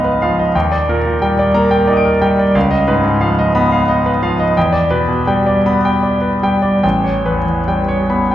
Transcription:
Already playing: C#2 G#2 F3 B3 D#4 B4 D#5 F5 B5
0.04 B4
0.22 F3 F5
0.39 D#5
0.55 D#2 G5
0.72 D5
0.89 A#2 A#4
1.06 A#2
1.22 G3 G5
1.39 D5
1.54 A#3 A#5
1.71 G5
1.87 D#4 D5 G5 A#5
1.93 D#6 D7
2.05 A#4
2.21 G3 G5
2.39 D5
2.55 C#2 F5
2.71 D#5
2.88 G#2 B4
3.04 G#2
3.20 F3 F5
3.39 D#5
3.55 B3 B5
3.72 F5
3.88 D#4 D#5
4.06 B4
4.22 F3 F5
4.40 D#5
4.57 E2 G5
4.73 D5
4.90 B2 B4
5.08 B2
5.27 G3 G5
5.46 D5
5.66 B3 B5
5.85 G5
6.03 D5
6.21 B4
6.43 G3 G5
6.62 D5
6.83 A1 G5
7.04 C#5
7.26 E2 B4
7.45 E2
7.68 G3 G5
7.88 C#5
8.10 B3 B5
8.31 G5

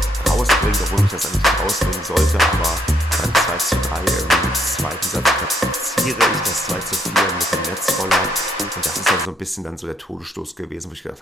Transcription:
Already playing: G#1
0.02 closed hi-hat, cabasa
0.15 closed hi-hat, cabasa
0.26 G#1, cross-stick, open hi-hat, cabasa
0.39 closed hi-hat, cabasa
0.50 clap, closed hi-hat, cabasa
0.62 G#1, closed hi-hat, cabasa
0.74 open hi-hat, cabasa
0.86 closed hi-hat, cabasa
0.98 G#2, closed hi-hat, cabasa
1.10 closed hi-hat, cabasa
1.21 open hi-hat, cabasa
1.34 G#1, closed hi-hat, cabasa
1.45 clap, closed hi-hat, cabasa
1.58 closed hi-hat, cabasa
1.69 open hi-hat, cabasa
1.81 G#1, cross-stick, closed hi-hat, cabasa
1.93 closed hi-hat, cabasa
2.05 closed hi-hat, cabasa
2.17 D#2, cross-stick, open hi-hat, cabasa
2.29 closed hi-hat, cabasa
2.40 clap, closed hi-hat, cabasa
2.53 A#1, closed hi-hat, cabasa
2.64 open hi-hat, cabasa
2.77 closed hi-hat, cabasa
2.88 D#2, closed hi-hat, cabasa
3.00 closed hi-hat, cabasa
3.12 clap, open hi-hat, cabasa
3.24 D#1, closed hi-hat, cabasa
3.36 clap, closed hi-hat, cabasa
3.48 closed hi-hat, cabasa
3.60 open hi-hat, cabasa
3.72 C2, cross-stick, closed hi-hat, cabasa
3.83 closed hi-hat, cabasa
3.96 closed hi-hat, cabasa
4.07 C2, cross-stick, open hi-hat, cabasa
4.19 closed hi-hat, cabasa
4.31 clap, closed hi-hat, cabasa
4.43 C2, closed hi-hat, cabasa
4.55 open hi-hat, cabasa
4.67 closed hi-hat, cabasa
4.79 G1, closed hi-hat, cabasa
4.91 closed hi-hat, cabasa
5.02 open hi-hat, cabasa
5.15 C2, closed hi-hat, cabasa
5.26 clap, closed hi-hat, cabasa
5.39 closed hi-hat, cabasa
5.50 open hi-hat, cabasa
5.62 C2, cross-stick, closed hi-hat, cabasa
5.74 closed hi-hat, cabasa
5.86 closed hi-hat, cabasa
5.98 A#1, cross-stick, open hi-hat, cabasa
6.10 closed hi-hat, cabasa
6.22 clap, closed hi-hat, cabasa
6.34 G#1, closed hi-hat, cabasa
6.45 open hi-hat, cabasa
6.58 closed hi-hat, cabasa
6.69 A#1, closed hi-hat, cabasa
6.81 closed hi-hat, cabasa
6.93 open hi-hat, cabasa
7.05 A#1, closed hi-hat, cabasa
7.17 clap, closed hi-hat, cabasa
7.29 closed hi-hat, cabasa
7.41 open hi-hat, cabasa
7.53 G#1, cross-stick, closed hi-hat, cabasa
7.64 closed hi-hat, cabasa
7.77 closed hi-hat, cabasa
7.88 G#1, cross-stick, open hi-hat, cabasa
8.00 closed hi-hat, cabasa
8.12 clap, closed hi-hat, cabasa
8.24 G#1, closed hi-hat, cabasa
8.36 open hi-hat, cabasa
8.48 closed hi-hat, cabasa
8.59 G#2, closed hi-hat, cabasa
8.72 closed hi-hat, cabasa
8.83 open hi-hat, cabasa
8.96 G#1, closed hi-hat, cabasa
9.07 clap, closed hi-hat, cabasa
9.19 closed hi-hat, cabasa

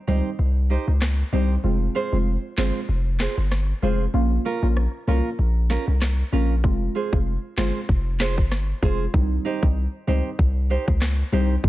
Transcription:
0.07 C#2 G3 C4 D#4 G4 C5
0.39 C2
0.70 D#4 G4 C5
0.87 C#2, muted nylon-string guitar stroke
1.02 cross-stick, snare, clap
1.32 C2 G3 C4 D#4 G4 C5
1.64 F1 G#3 C4 F4
1.95 F4 G#4 C5
2.12 F1 G#3 C4 F4
2.57 G1 G#3 C4 F4 G#4 C5, snare, clap
2.89 F1
3.20 F4 G#4 C5, snare, clap
3.37 G1, muted nylon-string guitar stroke
3.52 cross-stick, snare
3.82 F1 G#3 C4 F4 G#4 C5
4.14 A#1 A#3 C#4 F4
4.45 C#4 F4 A#4
4.62 A#1 A#3 C#4 F4
4.77 cross-stick
5.07 C2 A#3 C#4 F4 A#4
5.39 A#1
5.70 C#4 F4 A#4, snare
5.87 C2, muted nylon-string guitar stroke
6.02 cross-stick, snare, clap
6.32 A#1 A#3 C#4 F4 A#4
6.64 F1 G#3 C4 F4, kick
6.95 F4 G#4 C5
7.12 F1 G#3 C4 F4, kick
7.57 G1 G#3 C4 F4 G#4 C5, snare, clap
7.89 F1, kick
8.20 F4 G#4 C5, snare, clap
8.38 G1, muted nylon-string guitar stroke, kick
8.52 cross-stick, snare
8.82 F1 G#3 C4 F4 G#4 C5, kick
9.13 C2 G3 C4 D#4, kick
9.45 D#4 G4 C5
9.62 C2 G3 C4 D#4, kick
10.07 C#2 G3 C4 D#4 G4 C5
10.39 C2, kick
10.70 D#4 G4 C5
10.87 C#2, muted nylon-string guitar stroke, kick
11.02 cross-stick, snare, clap
11.32 C2 G3 C4 D#4 G4 C5
11.64 F1 G#3 C4 F4, kick

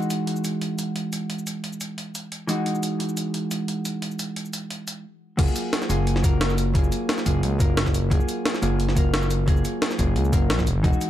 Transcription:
Already playing: E3 G#3 D#4 F#4
0.02 cabasa
0.10 closed hi-hat, cabasa
0.27 closed hi-hat
0.36 cabasa
0.44 closed hi-hat, cabasa
0.61 closed hi-hat
0.79 closed hi-hat, cabasa
0.96 closed hi-hat
1.13 closed hi-hat, cabasa
1.30 closed hi-hat
1.39 cabasa
1.47 closed hi-hat, cabasa
1.64 closed hi-hat
1.73 cabasa
1.81 closed hi-hat, cabasa
1.98 closed hi-hat
2.15 closed hi-hat, cabasa
2.32 closed hi-hat
2.47 E3 G#3 D#4 F#4, closed hi-hat, cabasa
2.66 closed hi-hat
2.75 cabasa
2.83 closed hi-hat, cabasa
3.00 closed hi-hat
3.09 cabasa
3.17 closed hi-hat, cabasa
3.34 closed hi-hat
3.51 closed hi-hat, cabasa
3.68 closed hi-hat
3.85 closed hi-hat, cabasa
4.02 closed hi-hat
4.11 cabasa
4.19 closed hi-hat, cabasa
4.36 closed hi-hat
4.45 cabasa
4.53 closed hi-hat, cabasa
4.70 closed hi-hat
4.88 closed hi-hat, cabasa
5.37 F#1 F#3 A#3 F4 G#4, kick, closed hi-hat, crash
5.48 cabasa
5.56 closed hi-hat, cabasa
5.73 snare, closed hi-hat
5.82 snare, cabasa
5.89 F#1 F#3 A#3 F4 G#4, closed hi-hat, cabasa
6.07 closed hi-hat
6.16 snare
6.22 F#1 F#3 A#3 F4 A#4, kick, closed hi-hat, cabasa
6.41 snare, closed hi-hat
6.50 cabasa
6.58 closed hi-hat, cabasa
6.74 F#3 A#3 F4 G#4, kick, closed hi-hat
6.84 cabasa
6.92 closed hi-hat, cabasa
7.09 snare, closed hi-hat
7.18 snare, cabasa
7.25 F#1 F#3 A#3 F4 G#4, kick, closed hi-hat, cabasa
7.43 C#2, closed hi-hat
7.59 F#1 F#3 A#3 F4 A#4, kick, closed hi-hat, cabasa
7.77 snare, closed hi-hat
7.86 kick, snare, cabasa
7.94 closed hi-hat, cabasa
8.10 F#1 F#3 A#3 F4 G#4, kick, closed hi-hat
8.20 cabasa
8.29 closed hi-hat, cabasa
8.46 snare, closed hi-hat
8.55 snare, cabasa
8.62 F#1 F#3 A#3 F4 G#4, closed hi-hat, cabasa
8.80 closed hi-hat
8.89 snare
8.95 F#1 F#3 A#3 F4 A#4, kick, closed hi-hat, cabasa
9.14 snare, closed hi-hat
9.22 cabasa
9.31 closed hi-hat, cabasa
9.46 F#3 A#3 F4 G#4, kick, closed hi-hat
9.57 cabasa
9.65 closed hi-hat, cabasa
9.82 snare, closed hi-hat
9.91 snare, cabasa
9.98 F#1 F#3 A#3 F4 G#4, kick, closed hi-hat, cabasa
10.16 C#2, closed hi-hat
10.25 cabasa
10.32 F#1 F#3 A#3 F4 A#4, kick, closed hi-hat, cabasa
10.50 A#1, snare, closed hi-hat
10.59 kick, snare, cabasa
10.67 E1, closed hi-hat, cabasa
10.76 G#1
10.83 E1 E3 G#3 D#4 F#4, kick, closed hi-hat
10.93 cabasa
11.01 closed hi-hat, cabasa

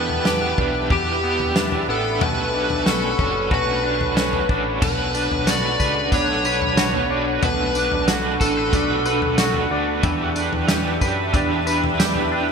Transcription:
Already playing: E2 E3 B3 D4 G4 B4 E5 B5
0.09 floor tom
0.24 E3 B3 D4 G4, snare
0.57 B1 B3 D4 G4, kick, floor tom
0.89 E2 E3 B3 D4 G4, kick, floor tom
0.93 G4
1.22 B3 D4 G4
1.40 floor tom
1.55 E3 B3 D4 G4, snare
1.72 floor tom
1.87 A1 D4 G4 A4
1.91 B3
2.20 B1 B2 A3 C#4 D4 F#4 A4 B4 C#5, floor tom
2.52 C#4 D4 F#4
2.70 floor tom
2.85 B2 A3 C#4 D4 F#4 A4, snare
3.18 F#1 C#4 D4 F#4, kick, floor tom
3.50 B1 A3 C#4 D4 F#4 B4, kick, floor tom
3.83 C#4 D4 F#4
4.01 floor tom
4.15 B2 A3 C#4 D4 F#4, snare
4.33 floor tom
4.48 A1 C#4 D4 F#4, kick
4.81 B1 B2 A3 D4 F#4 A4 B4 F#5 B5, kick, floor tom, crash, tambourine
5.13 D4 F#4 B4, tambourine
5.31 B1, floor tom
5.46 B2 A3 D4 F#4 B4 D5, snare, tambourine
5.79 C#2 D4 F#4 B4, kick, tambourine
6.11 B1 A3 D4 F#4 B4 C#5, kick, floor tom, tambourine
6.44 D4 F#4 B4, tambourine
6.62 floor tom
6.77 B2 A3 D4 F#4 B4, snare, tambourine
6.93 floor tom
7.09 D4 F#4 B4
7.42 B1 B2 A3 D4 F#4 B4 C#6, floor tom, tambourine
7.74 F#4 B4, tambourine
7.78 D4
7.91 B1, floor tom
8.07 B2 A3 D4 F#4 B4, snare, tambourine
8.40 A1 D4 F#4 A4 B4, kick, tambourine
8.57 B4
8.72 B1 A3 D4 F#4 B4, kick, floor tom, tambourine
9.05 D4 F#4 B4, tambourine
9.22 floor tom
9.38 B2 A3 D4 F#4 B4, snare, tambourine
9.54 floor tom
9.70 D2 D4 F#4 B4
10.02 E2 E3 D4 G4 B4 E5 B5, kick, floor tom, tambourine
10.35 G4 B4, tambourine
10.39 D4
10.52 E2, floor tom
10.67 E3 D4 G4 B4, snare, tambourine
11.00 F#2 D4 G4 B4, kick, tambourine
11.33 E2 E3 D4 G4 B4, kick, floor tom, tambourine
11.66 D4 G4 B4, tambourine
11.84 floor tom
11.98 E3 D4 G4 B4, snare, tambourine
12.15 floor tom
12.30 D4 G4 B4

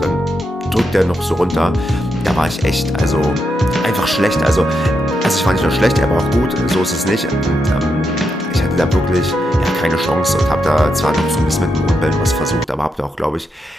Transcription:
0.02 F#1 F#3 A#3 C#4 G#4 A#4 F5, closed hi-hat
0.27 closed hi-hat
0.40 F#4, closed hi-hat
0.63 F1, closed hi-hat
0.76 snare, closed hi-hat
1.01 closed hi-hat
1.14 G#4, closed hi-hat
1.37 closed hi-hat
1.50 D#2 F3 A#3 C#4 D#4 G#4, closed hi-hat
1.55 G#4
1.75 muted fretless electric bass stroke, kick, closed hi-hat
1.89 B1, kick, snare, closed hi-hat
2.11 snare, closed hi-hat
2.25 A#1, snare, closed hi-hat
2.47 closed hi-hat
2.61 C2 F3 A#3 C#4 D#4 A#4, kick, closed hi-hat
2.85 closed hi-hat
2.99 C#2 B2 F3 G#3 B3 C#4 D#4 G4 C#5 F5 G#5 D#6, kick, closed hi-hat, maracas
3.08 G#4
3.23 closed hi-hat, maracas
3.36 B4, closed hi-hat, maracas
3.59 B1, kick, closed hi-hat, maracas
3.73 finger snap, snare, closed hi-hat, maracas
3.97 closed hi-hat, maracas
4.08 D#5, closed hi-hat, maracas
4.12 C#5, muted fretless electric bass stroke
4.33 D#2, closed hi-hat, maracas
4.46 D#2, kick, closed hi-hat, maracas
4.71 closed hi-hat, maracas
4.85 C#2 F3 B3 C#4 D#4 A#4, kick, closed hi-hat
5.08 A#4, snare, closed hi-hat, maracas
5.21 finger snap, snare, closed hi-hat, maracas
5.44 B1, kick, closed hi-hat, maracas
5.58 C2 F3 B3 C#4 D#4 G#4, closed hi-hat, maracas
5.82 closed hi-hat, maracas
5.95 C#2 F3 B3 C#4 D#4 G#4 C#6, kick, closed hi-hat, maracas
6.19 closed hi-hat, maracas
6.32 kick, closed hi-hat, maracas
6.56 B1, closed hi-hat, maracas
6.69 finger snap, snare, closed hi-hat, maracas
6.94 closed hi-hat, maracas
7.06 F4 B4, muted fretless electric bass stroke, closed hi-hat, maracas
7.29 C#2 D#4 G#4, closed hi-hat, maracas
7.43 C#2 B3 F4, closed hi-hat, maracas
7.67 A#3 D#4, kick, closed hi-hat, maracas
7.81 D#2 F3 B3 C#4 D#4 G#4, closed hi-hat
8.04 G#3 C#4, snare, closed hi-hat, maracas
8.17 finger snap, snare, closed hi-hat, maracas
8.40 closed hi-hat, maracas
8.53 F1 F3 B3 C#4 D#4 A#4, kick, closed hi-hat, maracas
8.78 closed hi-hat, maracas
8.91 F#1 A#2 F3 F#3 C#4 F4 G#4 G#5 A#5, kick, closed hi-hat, maracas
9.15 closed hi-hat, maracas
9.29 B4, closed hi-hat, maracas
9.52 F1, kick, closed hi-hat, maracas
9.65 finger snap, snare, closed hi-hat, maracas
9.90 closed hi-hat, maracas
10.02 C#5, muted fretless electric bass stroke, closed hi-hat, maracas
10.26 F#1, closed hi-hat, maracas
10.39 F#1, kick, closed hi-hat, maracas
10.64 closed hi-hat, maracas
10.78 F1 F#3 A#3 C#4 F4 G#4, kick, closed hi-hat
11.01 A#4, snare, closed hi-hat, maracas
11.14 D#2 G3 B3 C#4 D#4 A#4 C#5 D#5 G5 C#6, finger snap, snare, closed hi-hat, maracas
11.37 D#2, kick, closed hi-hat, maracas
11.48 A#3 B3 G4, closed hi-hat, maracas
11.52 G1 C#4 D#4 F4 G#4
11.75 closed hi-hat, maracas
11.88 G#1 F#3 B3 D#4 G#4 A#4 B4 G#5 A#5, kick, closed hi-hat, maracas
12.11 closed hi-hat, maracas
12.25 kick, closed hi-hat, maracas
12.49 A#1, closed hi-hat, maracas

